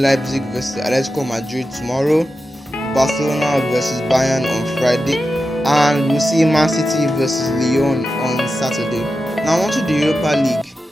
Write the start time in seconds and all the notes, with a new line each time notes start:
0.06 G#2 B3 C#4 E4
0.73 B3
1.73 C#4
2.73 A2 C#3 E3 A3 E4 A4
3.08 A3 C#5
3.23 G#4
3.41 E3 F#4 C#5
3.76 A3
4.09 E2 E5
4.40 E3 C#5
4.76 A3 C#5
5.07 E3
5.13 B4
5.40 A2
5.74 A3 C#5
6.07 E3 E5
6.40 A3
6.71 E2 E4
7.06 E3
7.40 A3
7.71 E3
8.04 A2 B2 E3 G#3 B3 G#4 B4
8.38 G#3 C#5
8.71 E3 C#5
9.05 G#3
9.37 A2 E5
9.69 E3 C#5
10.02 G#3 D5
10.34 E3 E5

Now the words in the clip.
Leipzig versus Atletico Madrid tomorrow. Barcelona versus Bayern on Friday, and we'll see Man City versus Lyon on Saturday. Now, on to the Europa League.